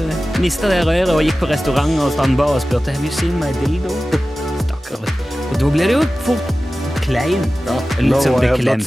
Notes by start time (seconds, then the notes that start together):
0.11 F#1 A3 C#4 E4 F#4 E5, open hi-hat
0.23 closed hi-hat
0.35 F#1 A3 C#4 E4 F#4 C#5, kick, clap, closed hi-hat, ride
0.47 closed hi-hat
0.58 F#1 A3 C#4 E4 F#4 B4, open hi-hat
0.70 closed hi-hat
0.82 kick, closed hi-hat, ride
1.05 F#1 A3 C#4 E4 F#4 C#5, open hi-hat
1.17 F#1 A3 C#4 E4 F#4 C#5, closed hi-hat
1.29 kick, clap, closed hi-hat, ride
1.41 F#2 A3 C#4 E4 F#4 E5, closed hi-hat
1.53 F#2 A3 C#4 E4 F#4 F#5, open hi-hat
1.65 F#1 A3 C#4 E4 F#4 E5, closed hi-hat
1.76 D2 D4 F#4 A4, kick, closed hi-hat, crash, ride
2.00 D2 D4 F#4 A4, open hi-hat
2.12 closed hi-hat
2.24 D2 D4 F#4 A4, kick, clap, closed hi-hat, ride
2.47 D2 D4 F#4 A4, open hi-hat
2.59 closed hi-hat
2.71 kick, closed hi-hat, ride
2.95 open hi-hat
3.06 closed hi-hat
3.18 kick, clap, closed hi-hat, ride
3.30 D2 D4 F#4 A4, closed hi-hat
3.42 open hi-hat
3.54 D2 D4 F#4 A4, closed hi-hat
3.65 kick, closed hi-hat, ride
3.89 D2 D4 F#4 B4, open hi-hat
4.01 closed hi-hat
4.13 D2 D4 F#4 A4, kick, clap, closed hi-hat, ride
4.36 D2 D4 F#4 A4, open hi-hat
4.48 closed hi-hat
4.60 kick, closed hi-hat, ride
4.83 open hi-hat
4.95 closed hi-hat
5.07 kick, clap, closed hi-hat, ride
5.19 D2 D4 F#4 B4, closed hi-hat
5.31 D2 D4 F#4 B4, open hi-hat
5.43 closed hi-hat
5.54 E2 B3 D4 E4 G4 D5, kick, closed hi-hat, ride
5.78 E2 B3 D4 E4 G4 D5, open hi-hat
5.90 closed hi-hat
6.02 E2 B3 D4 E4 G4 D5, kick, clap, closed hi-hat, ride
6.25 E2 B3 D4 E4 G4 D5, open hi-hat
6.37 closed hi-hat
6.49 kick, closed hi-hat, ride
6.73 open hi-hat
6.84 closed hi-hat
6.96 kick, clap, closed hi-hat, ride
7.08 E2 B3 D4 E4 G4 D5, closed hi-hat
7.20 open hi-hat
7.32 E2 B3 D4 E4 G4 D5, closed hi-hat
7.43 kick, closed hi-hat, ride
7.55 closed hi-hat
7.67 E2 B3 D4 E4 G4 E5, open hi-hat
7.79 closed hi-hat
7.91 E2 B3 D4 E4 G4 D5, kick, clap, closed hi-hat, ride
8.14 E2 B3 D4 E4 G4 C#5, open hi-hat
8.26 closed hi-hat
8.38 kick, closed hi-hat, ride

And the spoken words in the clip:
Mista det røret og gikk på restaurant og standbar og spurte Have you seen my dildo. Stakkar. Og da blir det jo fort kleint. Ja. Litt sånn beklemt.